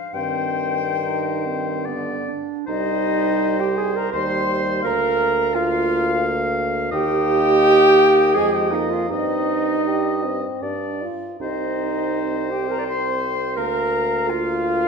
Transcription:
Already playing: flute F5
0.13 bassoon G2, french horn D#3, clarinet C4, oboe C5, flute G5
1.02 clarinet D#4
1.45 clarinet C4
1.86 french horn D3, clarinet B3, oboe D5
2.28 clarinet D4
2.67 bassoon C2, french horn G3, clarinet D#4, oboe C5, flute D#5
3.59 clarinet G4, flute G5
3.76 clarinet G#4, flute G#5
3.96 clarinet A#4, flute A#5
4.12 bassoon D#2, french horn G3, oboe C5, clarinet C5, flute C6
4.82 bassoon D2, french horn A#3, clarinet A#4, oboe F5, flute A#5
5.53 french horn A#3, clarinet F4, flute F5, oboe F5
6.92 bassoon D#2, french horn A#3, clarinet G4, oboe D#5, flute G5
8.35 bassoon F2, french horn G#3, clarinet G#4, oboe D#5, flute G#5
8.53 clarinet G4, flute G5
8.71 french horn A#3, clarinet D#4, flute D#5
8.90 clarinet F4, flute F5
9.09 bassoon G2, french horn C4, clarinet D#4, oboe D#5, flute D#5
9.85 french horn G4
10.24 french horn C4
10.62 bassoon G2, french horn D4, oboe D5
11.02 french horn F4
11.40 bassoon C2, french horn C4, clarinet D#4, oboe C5, flute D#5
12.51 clarinet G4, flute G5
12.69 clarinet A#4, flute A#5
12.78 clarinet D5
12.85 clarinet C5, flute C6
13.56 bassoon D2, french horn A#3, clarinet A#4, oboe F5, flute A#5
14.28 clarinet F4, flute F5

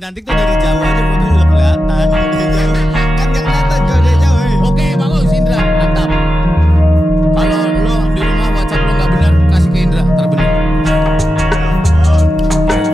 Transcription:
0.29 sub bass D#1, clean electric guitar D#3 A#3 C#4 F#4, harp D#3
0.81 sub bass D#1, clean electric guitar D#3 A#3 C#4, harp C#4
0.85 clean electric guitar F#4
1.16 harp F#3
1.30 sub bass D#2
1.48 harp D#4
1.82 sub bass D#1
1.95 harp D#3
2.13 clean electric guitar D#3 A#3 C#4 F#4
2.28 harp A#3
2.47 sub bass D#1
2.61 harp A#3
2.94 sub bass D#1, clean electric guitar D#3 A#3 C#4 F#4, harp A#3
3.44 sub bass D#1, harp C#3, clean electric guitar D#3 A#3 C#4 F#5
3.79 harp F#3
3.93 sub bass D#2
4.12 harp A#3
4.45 sub bass D#1
4.59 harp F#3
4.92 harp F3
5.11 sub bass D#1
5.25 harp D#3
5.57 sub bass D#1, clean electric guitar D#3 G#3 C#4 F4, harp D#3
6.08 sub bass D#1, clean electric guitar D#3 G#3 C#4 F4, harp C#4
6.43 harp F3
6.56 sub bass D#2
6.76 harp D#4
7.08 sub bass D#1
7.23 harp D#3
7.40 clean electric guitar D#3 G#3 C#4 F4
7.56 harp A#3
7.74 sub bass D#1
7.89 harp A#3
8.21 sub bass D#1, clean electric guitar D#3 G#3 C#4 F4, harp A#3
8.72 sub bass D#1, harp C#3, clean electric guitar D#3 G#3 C#4
8.76 clean electric guitar F4
9.07 harp F3
9.20 sub bass D#2
9.40 harp A#3
9.72 sub bass D#1
9.87 harp F3
10.06 harp D#3
10.20 harp A#2
10.38 sub bass D#1, clean electric guitar D#3 G#3 C#4 F4, harp D#3
10.53 harp G#3
10.85 sub bass D#1, clean electric guitar D#3 A#3 C#4 F#4, harp D#3, shaker
11.06 darbuka tek
11.19 darbuka ka, darbuka dum, shaker
11.36 sub bass D#1, clean electric guitar D#3 A#3 C#4 F#4, harp C#4, shaker
11.52 cross-stick, shaker
11.71 harp F#3
11.84 sub bass D#2, darbuka dum, shaker
12.04 harp D#4, shaker
12.18 shaker
12.37 sub bass D#1
12.50 harp D#3, darbuka tek, shaker
12.68 clean electric guitar D#3 A#3 C#4, harp F3, cross-stick, darbuka tek, shaker
12.72 clean electric guitar F#5
12.84 harp A#3, shaker

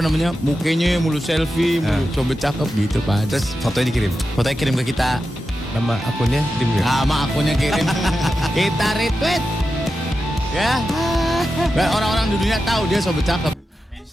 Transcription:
0.07 picked electric bass A1, distorted electric guitar A2 E3, kick, open hi-hat
0.21 muted distorted electric guitar stroke, muted picked electric bass stroke
0.33 muted distorted electric guitar stroke, muted picked electric bass stroke, open hi-hat
0.47 picked electric bass A1, distorted electric guitar A2 E3
0.59 muted distorted electric guitar stroke, muted picked electric bass stroke, snare, open hi-hat
0.84 picked electric bass G2, distorted electric guitar G3 D4, kick, open hi-hat
0.97 picked electric bass A1, distorted electric guitar A2 E3
1.10 muted distorted electric guitar stroke, muted picked electric bass stroke, open hi-hat
1.24 muted picked electric bass stroke, muted distorted electric guitar stroke
1.37 picked electric bass E2, distorted electric guitar E3 B3 E4, kick, open hi-hat
1.62 snare, open hi-hat
1.75 muted picked electric bass stroke, muted distorted electric guitar stroke
1.87 picked electric bass D#2, distorted electric guitar D#3 A#3, kick, open hi-hat
1.99 picked electric bass A1, distorted electric guitar A2 E3
2.12 picked electric bass A1, distorted electric guitar A2 E3, kick, open hi-hat
2.26 muted distorted electric guitar stroke, muted picked electric bass stroke
2.39 muted distorted electric guitar stroke, muted picked electric bass stroke, open hi-hat
2.52 picked electric bass A1, distorted electric guitar A2 E3
2.65 muted picked electric bass stroke, muted distorted electric guitar stroke, snare, open hi-hat
2.90 picked electric bass G2, distorted electric guitar G3 D4, kick, open hi-hat
3.03 picked electric bass A1, distorted electric guitar A2 E3
3.15 muted picked electric bass stroke, muted distorted electric guitar stroke, open hi-hat
3.29 muted picked electric bass stroke, muted distorted electric guitar stroke
3.42 picked electric bass E2, distorted electric guitar E3 B3 E4, kick, open hi-hat
3.68 snare, open hi-hat
3.80 muted distorted electric guitar stroke, muted picked electric bass stroke
3.93 picked electric bass D#2, distorted electric guitar D#3 A#3, kick, open hi-hat
4.06 picked electric bass A1, distorted electric guitar A2 E3
4.19 picked electric bass A1, distorted electric guitar A2 E3, kick, open hi-hat
4.30 muted picked electric bass stroke, muted distorted electric guitar stroke
4.44 muted picked electric bass stroke, muted distorted electric guitar stroke, open hi-hat
4.57 picked electric bass A1, distorted electric guitar A2 E3
4.69 muted picked electric bass stroke, muted distorted electric guitar stroke, open hi-hat
4.74 snare
4.97 picked electric bass G2, distorted electric guitar G3 D4, kick, open hi-hat
5.09 picked electric bass A1, distorted electric guitar A2 E3
5.23 muted picked electric bass stroke, muted distorted electric guitar stroke, open hi-hat
5.37 muted picked electric bass stroke, muted distorted electric guitar stroke
5.48 picked electric bass E2, distorted electric guitar E3 B3, kick, open hi-hat
5.61 picked electric bass G1, distorted electric guitar G2 D3 G3
5.76 lead electric guitar G5
5.88 distorted electric guitar A2 E3
6.01 distorted electric guitar G2 D3, lead electric guitar A5
6.13 distorted electric guitar C3 G3
6.25 picked electric bass A1, distorted electric guitar A2 E3 A3, kick, crash
6.51 picked electric bass A1, distorted electric guitar A2 E3 A3, lead electric guitar A5
6.77 picked electric bass A1, distorted electric guitar A2 E3 A3, snare, open hi-hat
7.03 picked electric bass A1, distorted electric guitar A2 E3 A3, lead electric guitar G5, kick
7.28 picked electric bass A1, distorted electric guitar A2 E3 A3, lead electric guitar E5, open hi-hat
7.54 picked electric bass G2, distorted electric guitar A2 E3 A3, lead electric guitar E5, kick
7.79 picked electric bass A1, distorted electric guitar A2 E3 A3, lead electric guitar G5, snare, open hi-hat
8.05 picked electric bass A1, distorted electric guitar A2 E3 A3, lead electric guitar A5, kick
8.10 distorted electric guitar A2
8.30 picked electric bass A1, distorted electric guitar A2 E3 A3, kick, open hi-hat
8.36 distorted electric guitar A3
8.57 picked electric bass A1, distorted electric guitar A2 E3 A3, lead electric guitar A5
8.82 picked electric bass A1, distorted electric guitar A2 E3 A3, snare, open hi-hat
9.08 picked electric bass A1, distorted electric guitar A2 E3 A3, lead electric guitar G5, kick
9.33 picked electric bass A1, distorted electric guitar A2 E3 A3, lead electric guitar A5, open hi-hat
9.60 picked electric bass D2, distorted electric guitar A2 E3 A3, lead electric guitar E5, kick
9.85 picked electric bass E2, distorted electric guitar A2 E3 A3, lead electric guitar G5, snare, open hi-hat
10.11 picked electric bass D2, distorted electric guitar A2 E3 A3, lead electric guitar A5, kick
10.37 picked electric bass E1, distorted electric guitar E2 B2 E3, kick, crash
10.63 picked electric bass E1, distorted electric guitar E2 B2 E3, lead electric guitar A5
10.88 picked electric bass E1, distorted electric guitar E2 B2 E3, snare, open hi-hat
11.14 picked electric bass E1, distorted electric guitar E2 B2 E3, lead electric guitar G5, kick
11.40 picked electric bass E1, distorted electric guitar E2 B2 E3, lead electric guitar E5, open hi-hat
11.65 picked electric bass D2, distorted electric guitar E2 B2 E3, lead electric guitar E5, kick
11.91 picked electric bass E1, distorted electric guitar E2 B2 E3, lead electric guitar G5, snare, open hi-hat
12.16 picked electric bass E1, distorted electric guitar E2 B2 E3, lead electric guitar A5, kick
12.20 distorted electric guitar E2
12.42 picked electric bass E1, distorted electric guitar E2 B2 E3, kick, open hi-hat
12.69 picked electric bass E1, distorted electric guitar E2 B2 E3, lead electric guitar A5
12.94 picked electric bass E1, distorted electric guitar E2 B2 E3, snare, open hi-hat
13.20 picked electric bass E1, distorted electric guitar E2 B2 E3, lead electric guitar G5, kick
13.45 picked electric bass E1, distorted electric guitar E2 B2 E3, open hi-hat

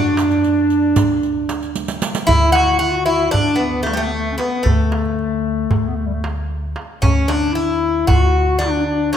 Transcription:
Already playing: upright bass F#2, bouzouki D4, clarinet D4
0.17 riq, darbuka tek
0.31 riq
0.44 riq, darbuka ka
0.70 riq
0.96 upright bass D2, riq, darbuka dum
1.23 riq, darbuka ka
1.49 riq, darbuka tek
1.63 riq
1.75 riq, darbuka ka
1.88 riq
2.02 riq, darbuka tek
2.15 riq
2.27 upright bass D2, bouzouki E4, clarinet E4, darbuka dum
2.52 bouzouki F#4, darbuka tek
2.69 darbuka ka
2.79 clarinet F4, bouzouki F#4, darbuka ka
2.96 clarinet F#4
3.06 bouzouki E4
3.31 upright bass D2, bouzouki D4, clarinet D4, darbuka dum
3.56 bouzouki B3
3.60 clarinet B3
3.83 bouzouki A3, clarinet A3, darbuka tek
3.91 clarinet G3 A3, bouzouki G3
3.97 bouzouki A3
4.01 clarinet A3
4.07 clarinet B3
4.13 clarinet A3
4.33 clarinet C#4
4.37 clarinet B3, bouzouki B3, darbuka tek
4.63 upright bass D2, bouzouki A3, clarinet A3, darbuka dum
4.92 darbuka tek
5.06 darbuka ka
5.19 darbuka ka
5.71 upright bass D2, darbuka dum
5.88 clarinet B3
5.96 clarinet A3
6.07 clarinet G3
6.14 clarinet A3
6.24 darbuka tek
6.76 darbuka tek
7.02 upright bass D2, bouzouki C#4, clarinet C#4, darbuka dum
7.28 bouzouki D4, clarinet D4, darbuka tek
7.43 darbuka ka
7.53 clarinet E4, bouzouki E4, darbuka ka
8.07 upright bass D2, clarinet F4, bouzouki F#4, darbuka dum
8.22 clarinet F#4
8.59 bouzouki D4, clarinet D4, darbuka tek
8.86 clarinet D4
9.13 bouzouki C#4

